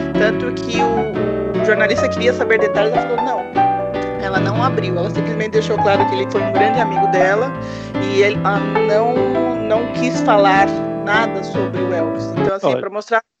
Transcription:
Already playing: D2 D3 F#3 C#4 E4
0.15 F#3 C#4 E4
0.33 A1 A2
0.73 F#3 C#4 E4
0.79 G#5
0.94 D2 F#5
1.13 B1 B2 F#3 A3 D#4
1.54 B1 F#3 A3 D#4
1.59 E5
1.77 D5
1.94 F#2
1.98 D#5
2.16 F#3 A3 D#4 F#4
2.39 A4
2.53 D#2
2.59 C#5
2.74 E2 E3 B3 D4 G4 D5
2.94 B3 D4 G4 F5
3.13 E2
3.18 A5
3.38 F#5
3.53 B1 B2 B3 D4 G4
3.57 G5
3.78 D5
3.94 B3 D4 G4
4.15 B1
4.34 A#1 A#2 E3 G#3 D4
4.55 E3 G#3 D4
4.73 A#1
5.14 F2 E3 G#3 D4
5.54 E3 G#3 D4
5.74 G#1
5.78 G#5
5.94 A1 A2 G3 C4 D4
6.00 A5
6.17 C5
6.35 A1 G3 C4 D4
6.40 E5
6.55 G3 C4 D4 G5
6.74 E2 E3
6.79 A5
6.96 G5
7.14 G3 C4 D4
7.20 F5
7.34 A1 C5
7.54 A1 A2
7.94 A1 G3 C4 D4
8.34 E2 E3
8.55 G3 C4 D4
8.75 A4
8.94 A1
9.15 A1 A2 G3 C4 D4 G4
9.35 E4
9.54 A1
9.75 G3 C4 D4
9.94 E2 E3 E4
10.14 G3 C4 D4
10.38 D4
10.54 F1 A3 D4 G4
10.59 E4
10.74 E1 E3
11.13 E1 A3 D4 G4
11.54 A1 A2 G3 B3 C#4
11.76 G3 B3 C#4
11.99 E4
12.15 A1
12.34 D2 D3 F#3 C#4 E4
12.39 G#4

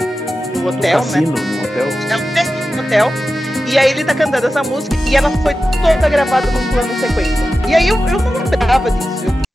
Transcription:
Already playing: A#2 D#3 F#3 D#4 A#4
0.00 F#4, shaker
0.17 shaker
0.28 F#5, shaker
0.44 shaker
0.54 C3 D#3 G#3 C4, shaker
0.71 shaker
0.82 C5, shaker
0.98 shaker
1.09 D#4, shaker
1.26 shaker
1.36 C4 F#4, shaker
1.53 shaker
1.64 F4 C5, shaker
1.80 shaker
1.91 G#4, shaker
2.07 shaker
2.18 D#4, shaker
2.34 shaker
2.45 D#5, shaker
2.61 shaker
2.72 C4 D#4, shaker
2.89 shaker
3.00 C5, shaker
3.16 shaker
3.28 D#4, shaker
3.44 shaker
3.55 C4, shaker
3.71 shaker
3.82 C5, shaker
3.98 shaker
4.09 C4, shaker
4.25 G#5, shaker
4.37 C5, shaker
4.53 shaker
4.64 C5, shaker
4.80 shaker
4.91 D#1 D#3 F#3 A#3 D#4 F#4, kick, crash, shaker
5.07 claves, shaker
5.18 D#4, shaker
5.34 D#1, kick, udu, shaker
5.46 F#5, cross-stick, shaker
5.62 D#1, shaker
5.72 F4 A#5, claves, shaker
5.90 shaker
5.99 C#2 F#4 A#4, udu, shaker
6.17 shaker
6.28 F#5, shaker
6.43 D#1, cross-stick, shaker
6.55 A#5, shaker
6.71 D#1, shaker
6.82 A#4 A#5, shaker
6.98 shaker
7.09 D#1 D#4, kick, shaker
7.25 claves, shaker
7.36 D#4, shaker
7.52 D#1, kick, udu, shaker
7.64 F#5, cross-stick, shaker
7.79 D#1, shaker
7.91 A#5, claves, shaker
8.07 shaker
8.18 C#2 A#4, shaker
8.35 shaker
8.45 F#5, kick, shaker
8.61 D#1, kick, cross-stick, udu, shaker
8.73 A#5, shaker
8.88 D#1, shaker
9.01 A#5, shaker
9.17 shaker
9.27 G#1 C3 G#3 C4 D#4, kick, shaker

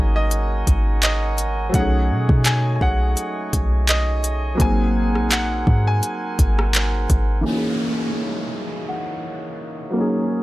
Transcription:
Already playing: G#1 F#3 A#3 C#4 D#4 G#4 A#4 D#5 F#5 G#5 C#6
0.16 D#5
0.31 closed hi-hat
0.67 G#1, kick, closed hi-hat
1.03 D#5, clap, closed hi-hat
1.38 closed hi-hat
1.69 F#3 A3
1.74 B1 A3 C#4 D#4 D#5 F#5, kick, closed hi-hat
1.79 G#4
2.11 B2
2.29 B2, kick
2.45 G#5, clap, closed hi-hat
2.75 G#5
2.81 B1 F#5, kick
3.17 closed hi-hat
3.53 B1, kick, closed hi-hat
3.88 D#5, clap, closed hi-hat
4.24 closed hi-hat
4.55 F#3 A#3
4.60 G#1 C4 D#4 A#4 F#5 G#5 C6, kick, closed hi-hat
4.65 G#4
5.15 A#1, cross-stick
5.31 F#5, clap, closed hi-hat
5.67 G#2, kick
5.87 G#5
6.03 closed hi-hat
6.39 G#1, kick, closed hi-hat
6.59 cross-stick
6.74 clap, closed hi-hat
7.10 G#1, kick, closed hi-hat
7.41 E3 A#3
7.46 C#3 A#3 C#4 D#4 C#5 D#5 G#5, downlifter
7.51 F#4
7.57 G#4
8.89 F#5
9.91 F#3 A#3
9.96 G#2 F#3 C#4 D#4 A#4 C#5
10.00 G#4

